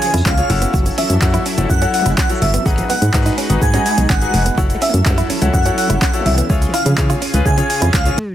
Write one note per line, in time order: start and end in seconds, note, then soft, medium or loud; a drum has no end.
0.00 0.48 C#3 medium
0.00 2.62 C#4 medium
0.00 0.16 F4 medium
0.00 0.48 F4 medium
0.00 0.16 G#4 medium
0.00 0.48 G#4 medium
0.00 0.16 C#5 medium
0.00 0.12 G#5 medium
0.00 muted clean electric guitar stroke soft
0.00 open hi-hat medium
0.00 shaker medium
0.14 0.22 F2 medium
0.14 0.22 E4 medium
0.14 closed hi-hat medium
0.14 shaker medium
0.25 0.42 C#2 loud
0.25 0.34 C#4 medium
0.25 0.60 F5 medium
0.25 kick loud
0.25 clap loud
0.25 shaker medium
0.38 0.50 F4 medium
0.38 0.50 G#4 medium
0.38 0.48 C#5 medium
0.38 closed hi-hat medium
0.38 shaker medium
0.50 0.66 F#1 loud
0.50 2.64 F#3 medium
0.50 1.07 E4 medium
0.50 2.64 E4 medium
0.50 1.07 F#4 medium
0.50 1.07 A4 medium
0.50 2.64 A4 loud
0.50 1.07 C#5 medium
0.50 1.07 F#5 medium
0.50 muted clean electric guitar stroke soft
0.50 open hi-hat medium
0.50 shaker medium
0.62 0.70 B3 medium
0.62 closed hi-hat medium
0.62 shaker medium
0.74 0.90 F#1 loud
0.74 0.82 F#4 medium
0.74 kick loud
0.74 shaker medium
0.86 muted clean electric guitar stroke soft
0.86 closed hi-hat medium
0.86 shaker medium
0.98 1.06 C#4 medium
0.98 1.08 E5 medium
0.98 open hi-hat loud
0.98 shaker medium
1.10 1.18 F#2 loud
1.10 closed hi-hat medium
1.10 shaker medium
1.21 1.38 F#2 loud
1.21 1.41 E4 medium
1.21 1.42 F#4 medium
1.21 1.42 A4 medium
1.21 1.42 C#5 medium
1.21 1.42 F#5 loud
1.21 muted clean electric guitar stroke soft
1.21 kick loud
1.21 clap loud
1.21 shaker medium
1.34 1.42 E4 medium
1.34 closed hi-hat medium
1.34 shaker medium
1.46 1.54 C#4 medium
1.46 open hi-hat medium
1.46 shaker medium
1.58 1.66 F#1 loud
1.58 1.71 E4 medium
1.58 1.71 F#4 medium
1.58 1.71 A4 medium
1.58 1.71 C#5 medium
1.58 1.71 F#5 medium
1.58 closed hi-hat medium
1.58 shaker medium
1.70 1.86 F#2 loud
1.70 1.91 F#5 medium
1.70 kick loud
1.70 shaker medium
1.82 1.90 C#4 medium
1.82 2.08 E4 medium
1.82 2.08 F#4 medium
1.82 2.08 A4 medium
1.82 2.08 C#5 medium
1.82 2.08 F#5 medium
1.82 closed hi-hat medium
1.82 shaker medium
1.82 shaker soft
1.94 2.04 F#5 medium
1.94 muted clean electric guitar stroke soft
1.94 open hi-hat medium
1.94 shaker medium
2.06 2.14 F#1 loud
2.06 2.14 E4 medium
2.06 closed hi-hat medium
2.06 shaker medium
2.18 2.26 C#4 medium
2.18 2.28 F#5 medium
2.18 kick loud
2.18 clap loud
2.18 shaker medium
2.29 2.49 E4 medium
2.29 2.50 F#4 medium
2.29 2.50 A4 medium
2.29 2.50 C#5 medium
2.29 2.50 F#5 medium
2.29 closed hi-hat medium
2.29 shaker medium
2.29 shaker soft
2.42 2.58 G1 loud
2.42 2.52 E5 medium
2.42 muted clean electric guitar stroke soft
2.42 open hi-hat medium
2.42 shaker medium
2.54 2.62 B3 medium
2.54 closed hi-hat medium
2.54 shaker medium
2.66 2.82 G#1 loud
2.66 4.56 G#3 medium
2.66 2.74 G#3 medium
2.66 2.92 D#4 medium
2.66 4.56 D#4 medium
2.66 2.92 F#4 medium
2.66 4.56 F#4 medium
2.66 2.92 G#4 medium
2.66 4.56 B4 medium
2.66 2.92 B4 medium
2.66 2.92 F#5 loud
2.66 kick loud
2.66 shaker medium
2.78 muted clean electric guitar stroke soft
2.78 closed hi-hat soft
2.78 shaker medium
2.90 2.98 B3 medium
2.90 3.00 F#5 medium
2.90 open hi-hat medium
2.90 shaker medium
2.90 shaker soft
3.02 3.10 G#2 loud
3.02 closed hi-hat medium
3.02 shaker medium
3.13 3.30 G#2 loud
3.13 3.33 D#4 medium
3.13 3.33 F#4 medium
3.13 3.34 G#4 medium
3.13 3.34 B4 medium
3.13 3.34 F#5 loud
3.13 muted clean electric guitar stroke soft
3.13 kick loud
3.13 clap loud
3.13 shaker medium
3.26 3.34 D#4 medium
3.26 closed hi-hat medium
3.26 shaker soft
3.26 shaker medium
3.38 3.46 C#4 medium
3.38 open hi-hat medium
3.38 shaker medium
3.49 3.58 G#1 loud
3.49 3.63 D#4 medium
3.49 3.63 F#4 medium
3.49 3.63 G#4 medium
3.49 3.63 B4 medium
3.49 3.63 F#5 medium
3.49 closed hi-hat medium
3.49 shaker medium
3.62 3.78 G#2 loud
3.62 3.83 G#5 medium
3.62 kick loud
3.62 shaker medium
3.73 3.82 C#4 medium
3.73 4.00 D#4 medium
3.73 4.00 F#4 medium
3.73 4.00 G#4 medium
3.73 4.00 B4 medium
3.73 4.00 F#5 medium
3.73 closed hi-hat medium
3.73 shaker medium
3.73 shaker soft
3.86 3.96 G#5 medium
3.86 muted clean electric guitar stroke soft
3.86 open hi-hat medium
3.86 shaker medium
3.86 shaker soft
3.98 4.06 B1 medium
3.98 4.06 D#4 medium
3.98 closed hi-hat medium
3.98 shaker medium
4.10 4.26 G#1 loud
4.10 4.18 C#4 medium
4.10 4.44 F#5 medium
4.10 kick loud
4.10 clap loud
4.10 shaker medium
4.21 4.42 D#4 medium
4.21 4.42 F#4 medium
4.21 4.42 G#4 medium
4.21 4.42 B4 medium
4.21 4.42 G#5 medium
4.21 closed hi-hat medium
4.21 shaker medium
4.21 shaker soft
4.34 4.50 F1 medium
4.34 muted clean electric guitar stroke soft
4.34 open hi-hat medium
4.34 shaker medium
4.46 4.54 B3 medium
4.46 closed hi-hat medium
4.46 shaker medium
4.57 4.74 F#1 loud
4.57 6.48 F#3 medium
4.57 6.48 C#4 medium
4.57 4.84 E4 loud
4.57 6.48 E4 medium
4.57 4.84 F#4 medium
4.57 4.66 F#4 medium
4.57 4.84 A4 medium
4.57 6.48 A4 medium
4.57 4.84 C#5 medium
4.57 4.84 F#5 loud
4.57 kick loud
4.57 shaker medium
4.70 muted clean electric guitar stroke soft
4.70 closed hi-hat soft
4.70 shaker medium
4.82 4.90 C#4 medium
4.82 4.92 E5 medium
4.82 open hi-hat medium
4.82 shaker medium
4.82 shaker soft
4.94 5.02 F#2 loud
4.94 closed hi-hat medium
4.94 shaker medium
5.05 5.22 F#2 loud
5.05 5.25 E4 medium
5.05 5.26 F#4 medium
5.05 5.26 A4 medium
5.05 5.26 C#5 medium
5.05 5.26 F#5 loud
5.05 muted clean electric guitar stroke soft
5.05 kick loud
5.05 clap loud
5.05 shaker medium
5.18 5.26 E4 medium
5.18 closed hi-hat medium
5.18 shaker soft
5.18 shaker medium
5.30 5.38 C#4 medium
5.30 open hi-hat medium
5.30 shaker medium
5.42 5.50 C#2 loud
5.42 5.55 E4 medium
5.42 5.55 F#4 medium
5.42 5.55 A4 medium
5.42 5.55 C#5 medium
5.42 5.55 F#5 medium
5.42 closed hi-hat medium
5.42 shaker medium
5.54 5.70 F#2 loud
5.54 5.75 F#5 medium
5.54 kick loud
5.54 shaker medium
5.65 5.74 C#4 medium
5.65 5.92 E4 medium
5.65 5.92 F#4 medium
5.65 5.92 A4 medium
5.65 5.92 C#5 medium
5.65 5.92 F#5 medium
5.65 closed hi-hat medium
5.65 shaker medium
5.65 shaker soft
5.78 5.88 F#5 medium
5.78 muted clean electric guitar stroke soft
5.78 open hi-hat medium
5.78 shaker medium
5.90 5.98 F#1 loud
5.90 5.98 E4 medium
5.90 closed hi-hat medium
5.90 shaker medium
6.02 6.10 C#4 medium
6.02 6.12 F#5 medium
6.02 kick loud
6.02 clap loud
6.02 shaker medium
6.13 6.33 E4 medium
6.13 6.34 F#4 medium
6.13 6.34 A4 medium
6.13 6.34 C#5 medium
6.13 6.34 F#5 medium
6.13 closed hi-hat medium
6.13 shaker medium
6.26 6.42 C2 loud
6.26 6.36 E5 medium
6.26 muted clean electric guitar stroke soft
6.26 open hi-hat medium
6.26 shaker medium
6.38 6.46 B3 medium
6.38 closed hi-hat medium
6.38 shaker medium
6.50 6.66 C#2 loud
6.50 8.19 C#3 medium
6.50 6.58 C#4 medium
6.50 8.19 C#4 medium
6.50 6.76 F4 medium
6.50 8.19 F4 medium
6.50 8.19 G#4 loud
6.50 6.76 G#4 medium
6.50 6.76 C#5 loud
6.50 kick loud
6.50 shaker medium
6.62 muted clean electric guitar stroke soft
6.62 closed hi-hat medium
6.62 shaker medium
6.74 6.82 E4 medium
6.74 6.84 F5 medium
6.74 open hi-hat medium
6.74 shaker medium
6.86 6.94 C#3 loud
6.86 closed hi-hat medium
6.86 shaker medium
6.98 7.14 C#3 loud
6.98 7.17 F4 medium
6.98 7.18 G#4 medium
6.98 7.18 C#5 loud
6.98 muted clean electric guitar stroke soft
6.98 kick loud
6.98 clap loud
6.98 shaker medium
7.10 7.18 F4 medium
7.10 closed hi-hat medium
7.10 shaker medium
7.22 7.30 C#4 medium
7.22 open hi-hat medium
7.22 shaker medium
7.34 7.42 C#2 medium
7.34 7.47 F4 medium
7.34 7.47 G#4 medium
7.34 7.47 B4 medium
7.34 closed hi-hat medium
7.34 shaker medium
7.46 7.62 C#3 loud
7.46 7.67 G#5 medium
7.46 kick loud
7.46 shaker medium
7.58 7.66 C#4 medium
7.58 7.84 F4 medium
7.58 7.84 G#4 medium
7.58 7.84 C#5 medium
7.58 closed hi-hat medium
7.58 shaker medium
7.58 shaker soft
7.70 7.80 G#5 medium
7.70 muted clean electric guitar stroke soft
7.70 open hi-hat medium
7.70 shaker medium
7.82 7.90 F2 medium
7.82 7.90 E4 medium
7.82 closed hi-hat medium
7.82 shaker medium
7.94 8.10 C#2 loud
7.94 8.02 C#4 medium
7.94 8.19 F5 medium
7.94 kick loud
7.94 clap loud
7.94 shaker medium
8.06 8.19 F4 medium
8.06 8.19 G#4 medium
8.06 8.19 C#5 medium
8.06 closed hi-hat medium
8.06 shaker medium
8.06 shaker soft